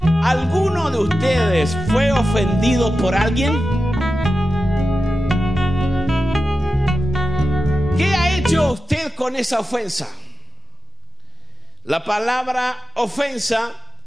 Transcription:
Already playing: steel-string acoustic guitar B3
0.02 fingered electric bass E2, steel-string acoustic guitar E3
0.07 clean electric guitar G#4
0.30 steel-string acoustic guitar E4
0.42 fingered electric bass F#2
0.56 steel-string acoustic guitar G#3
0.82 steel-string acoustic guitar G#4
1.08 fingered electric bass G#2, steel-string acoustic guitar E3, clean electric guitar F#4
1.34 fingered electric bass E2, steel-string acoustic guitar B3, clean electric guitar F#4
1.61 steel-string acoustic guitar G#3
1.87 fingered electric bass A1, steel-string acoustic guitar A3, clean electric guitar E4
2.13 fingered electric bass A1, steel-string acoustic guitar A3, clean electric guitar G#4
2.41 steel-string acoustic guitar E4
2.52 fingered electric bass B1
2.66 steel-string acoustic guitar B3
2.93 steel-string acoustic guitar A4
3.18 fingered electric bass B1, steel-string acoustic guitar A3, clean electric guitar A4
3.44 fingered electric bass E2, steel-string acoustic guitar B3, clean electric guitar B4
3.70 fingered electric bass A1, steel-string acoustic guitar B3
3.93 fingered electric bass C#2, clean electric guitar F#4
3.97 steel-string acoustic guitar E4, clean electric guitar E4
4.23 fingered electric bass F#1, steel-string acoustic guitar F#3, clean electric guitar G#4
4.51 steel-string acoustic guitar E4
4.62 fingered electric bass G#1
4.77 steel-string acoustic guitar C#4
5.03 steel-string acoustic guitar A4
5.28 fingered electric bass A1, steel-string acoustic guitar F#3, clean electric guitar F#4
5.55 fingered electric bass F#1, steel-string acoustic guitar C#4, clean electric guitar F#4
5.80 steel-string acoustic guitar C#4
6.07 fingered electric bass B1, steel-string acoustic guitar E4, clean electric guitar E4
6.33 fingered electric bass D2, clean electric guitar G#4
6.60 steel-string acoustic guitar F#4
6.73 fingered electric bass C#2
6.86 steel-string acoustic guitar F#3, clean electric guitar F#4
7.13 clean electric guitar F#4, steel-string acoustic guitar A4
7.39 fingered electric bass D2, steel-string acoustic guitar D3
7.65 fingered electric bass D2, steel-string acoustic guitar D4
7.91 fingered electric bass F#2, steel-string acoustic guitar F#3
8.18 fingered electric bass D2, steel-string acoustic guitar F#4
8.44 fingered electric bass E1, steel-string acoustic guitar E3 G#3 B3 E4 G#4, clean electric guitar B4

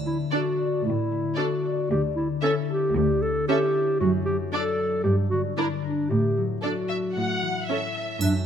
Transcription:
Already playing: cello section D2, harp D3
0.06 harp A3, clarinet E4
0.31 viola section D4, clarinet F#4, harp A4, violin section A4 D5
0.59 harp D5
0.84 cello section A2, harp D3, clarinet E4
1.11 harp A3
1.36 viola section D4, clarinet F#4, violin section A4 D5, harp A4
1.65 harp D5
1.90 cello section D2, harp D3, clarinet G4
2.16 harp D4, clarinet E4
2.41 viola section C#4, harp E4, clarinet A4, violin section A4 E5
2.70 clarinet G4, harp A4
2.94 cello section D2, harp D3, clarinet G4
3.22 harp D4, clarinet A4
3.48 viola section C#4, harp E4, clarinet G4, violin section A4 E5
3.75 harp A4
3.99 cello section F#2, harp F#2, clarinet F#4
4.25 harp F#3, clarinet G4
4.52 viola section D4, harp D4, clarinet A4, violin section A4 D5
4.79 harp A4
5.03 cello section G2, harp G2, clarinet G4
5.30 harp D3, clarinet F#4
5.57 viola section D4, harp D4, clarinet E4, violin section A#4 D5
5.82 clarinet D4, harp A#4
6.09 cello section A2, harp A2, clarinet G4
6.37 harp F#3
6.62 harp D4, viola section D4, clarinet F#4, violin section A4 D5
6.89 harp A4, violin section E5
7.14 cello section A2, harp A2, violin section F#5
7.42 harp E3
7.67 viola section C#4, harp E4, violin section A4 E5
7.95 harp A4
8.20 cello section F#2, harp F#2, clarinet D4, triangle

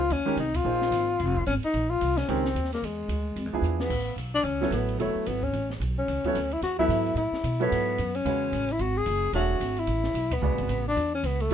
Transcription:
Already playing: tenor saxophone F4
0.10 upright bass D#2, tenor saxophone C#4, ride
0.26 grand piano D#3 G#3 C#4 G4 A#4, muted upright bass stroke
0.37 upright bass C2, tenor saxophone D#4, hi-hat pedal, ride
0.54 tenor saxophone F4, kick, ride
0.64 upright bass A#1, grand piano F3 A#3 D#4 G#4 C5
0.82 snare
0.91 upright bass G#1, hi-hat pedal, ride
1.20 upright bass F1, ride
1.36 kick
1.46 upright bass G#1, tenor saxophone C#4, hi-hat pedal, ride
1.63 tenor saxophone D#4, muted upright bass stroke, ride
1.74 upright bass A#1, ride
1.89 tenor saxophone F4
2.01 upright bass C2, hi-hat pedal, ride
2.17 tenor saxophone C#4, snare, ride
2.28 upright bass C#2, grand piano D#3 G#3 C#4 G4 A#4, tenor saxophone C4, ride
2.45 snare
2.55 upright bass D#2, hi-hat pedal, ride
2.65 snare
2.73 tenor saxophone A#3, snare, ride
2.82 upright bass E2, tenor saxophone G#3, ride
3.08 upright bass D2, hi-hat pedal, ride
3.36 upright bass F2, ride
3.46 upright bass E2
3.53 upright bass D2, grand piano F3 B3 D4 E4 G#4
3.62 upright bass E2, hi-hat pedal
3.80 tenor saxophone B3, snare
3.90 upright bass A1, kick, crash
4.16 upright bass B1, hi-hat pedal, ride
4.34 tenor saxophone D4
4.43 upright bass C#2, tenor saxophone C#4, ride
4.61 grand piano F#3 B3 E4 A4 C#5, snare
4.71 upright bass A1, tenor saxophone B3, hi-hat pedal, ride
4.89 ride
4.98 upright bass E1, grand piano F#3 B3 E4 A4 C#5, tenor saxophone A3, ride
5.15 muted upright bass stroke
5.26 upright bass G#1, tenor saxophone B3, hi-hat pedal, ride
5.43 tenor saxophone C#4, kick
5.53 upright bass A1, ride
5.70 snare
5.80 upright bass B1, hi-hat pedal, ride
5.98 tenor saxophone C#4
6.08 upright bass C#2, ride
6.24 grand piano F#3 B3 E4 A4 C#5, muted upright bass stroke, kick, ride
6.35 upright bass D2, hi-hat pedal, ride
6.51 tenor saxophone E4, ride
6.62 upright bass E2, tenor saxophone F#4, snare, ride
6.79 grand piano F#3 B3 E4 A4 E5, tenor saxophone E4, kick
6.88 upright bass G#2, hi-hat pedal, ride
7.06 ride
7.15 upright bass A2, tenor saxophone E4, ride
7.32 muted upright bass stroke, snare
7.44 upright bass B2, hi-hat pedal, ride
7.60 grand piano F#3 B3 E4 A4 C#5, tenor saxophone B3, ride
7.72 upright bass G#2, ride
7.98 upright bass F#2, hi-hat pedal, ride
8.15 tenor saxophone C#4, ride
8.25 upright bass E2, grand piano C#3 G#3 F#4 B4 C#5, ride
8.53 upright bass A1, hi-hat pedal, ride
8.69 tenor saxophone E4, ride
8.79 upright bass G#1, tenor saxophone F#4, ride
8.97 tenor saxophone G#4
9.06 upright bass F#1, hi-hat pedal, ride
9.33 upright bass E1, grand piano A3 D4 G#4 C#5 E5, tenor saxophone F#4, ride
9.60 upright bass G#1, hi-hat pedal, ride
9.77 tenor saxophone E4, ride
9.87 upright bass A1, ride
10.04 snare
10.14 upright bass B1, hi-hat pedal, ride
10.31 tenor saxophone B3, kick, ride
10.41 upright bass C#2, grand piano C#3 G#3 F#4 B4 D5
10.51 upright bass A1
10.58 upright bass G#1, ride
10.68 upright bass A1, hi-hat pedal, ride
10.88 tenor saxophone D4
10.96 upright bass E2, ride
11.14 tenor saxophone C#4
11.23 upright bass C#2, tenor saxophone B3, hi-hat pedal, ride
11.40 tenor saxophone A3, ride
11.50 upright bass D2

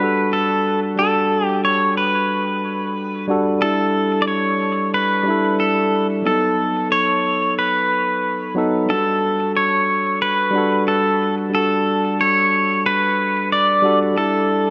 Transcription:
Already playing: tine electric piano G3 A4, pedal steel guitar B4
0.00 tine electric piano D4 F#4 A4
0.33 pedal steel guitar A4
0.96 tine electric piano G3 D4, pedal steel guitar A4
1.01 tine electric piano F#4 A4
1.46 pedal steel guitar G4
1.65 pedal steel guitar C#5
1.97 pedal steel guitar B4
3.28 tine electric piano G3 D4 F#4 A4
3.59 tine electric piano G3 D4, pedal steel guitar A4
3.64 tine electric piano E4 A4
4.22 pedal steel guitar D5
4.28 pedal steel guitar C#5
4.94 pedal steel guitar B4
5.23 tine electric piano G3 D4
5.28 tine electric piano E4 A4
5.60 pedal steel guitar A4
6.22 tine electric piano F#3 B3
6.27 tine electric piano D#4 A4, pedal steel guitar A4
6.92 pedal steel guitar C#5
7.59 pedal steel guitar B4
8.55 tine electric piano F#3 B3 D#4 A4
8.86 tine electric piano G3 D4, pedal steel guitar A4
8.91 tine electric piano F#4 A4
9.57 pedal steel guitar C#5
10.22 pedal steel guitar B4
10.51 tine electric piano G3 D4
10.55 tine electric piano F#4 A4
10.88 pedal steel guitar A4
11.50 tine electric piano G3 D4
11.54 tine electric piano F#4 A4, pedal steel guitar A4
12.21 pedal steel guitar C#5
12.86 pedal steel guitar B4
13.52 pedal steel guitar D5
13.82 tine electric piano G3 D4 F#4 A4
14.14 tine electric piano G3 D4, pedal steel guitar A4
14.18 tine electric piano E4 A4

